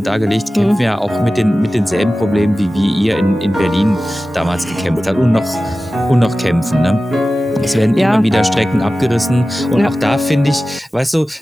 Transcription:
0.00 1.06 C#3 medium
0.27 1.08 G#3 soft
0.27 0.65 F5 medium
0.68 1.09 F4 soft
0.68 1.07 G#5 soft
1.08 2.29 F#2 medium
1.08 1.89 F#4 medium
1.08 1.94 D#5 medium
1.51 2.30 C#3 soft
1.91 2.32 A#3 soft
1.91 2.70 F4 medium
1.91 2.69 C#5 medium
2.32 3.51 F2 soft
2.74 3.53 C#3 soft
3.13 3.54 F3 soft
3.13 3.53 D#4 medium
3.13 3.56 B4 medium
3.54 4.35 F2 medium
3.54 5.11 D4 medium
3.54 5.10 A#4 medium
3.96 4.74 D3 soft
4.37 4.75 F2 soft
4.75 5.89 F#2 medium
5.14 5.90 C#3 soft
5.14 5.33 D#5 medium
5.34 5.52 E5 medium
5.53 5.92 E3 soft
5.53 5.90 G#5 medium
5.92 6.69 B2 medium
5.92 6.68 B3 medium
5.92 6.73 F#4 medium
6.31 7.09 F#3 soft
6.71 7.10 B2 medium
6.71 7.10 F#4 medium
6.71 7.14 D#5 medium
7.11 7.89 C#3 medium
7.11 8.30 F4 medium
7.11 8.37 C#5 medium
7.51 8.30 G#3 soft
7.91 8.31 C#3 soft
8.31 10.79 F#2 medium
8.31 9.56 A#4 medium
8.31 9.56 F#5 medium
8.73 9.57 C#3 soft
9.16 10.79 A#3 medium
9.58 10.45 C#3 medium
10.03 10.79 C#4 soft
10.03 10.44 C#5 medium
10.46 10.79 C#3 soft
10.46 10.79 G#5 medium

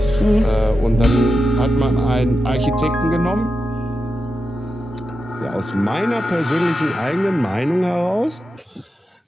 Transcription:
0.00 1.00 F1 medium
0.00 1.02 C#3 medium
0.00 1.03 G#3 soft
0.00 0.97 A#3 soft
0.00 1.07 F4 medium
0.00 1.06 G#4 medium
0.00 1.06 C#5 medium
0.00 1.06 D5 medium
0.92 5.15 A#2 medium
0.98 5.21 A#3 medium
1.04 5.23 A#1 medium
1.04 5.28 C4 medium
1.04 kick medium
1.04 crash medium
1.10 5.34 C#4 medium
1.16 5.40 G#4 medium
2.00 cymbal swell soft
2.48 6.68 C5 soft
2.56 6.76 D#5 soft
2.64 6.83 G#5 soft
2.73 6.93 C6 soft
2.83 7.02 D#6 soft
2.94 7.14 G#6 soft

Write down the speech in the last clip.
Mhm. Äh, und dann hat man einen Architekten genommen, der aus meiner persönlichen eigenen Meinung heraus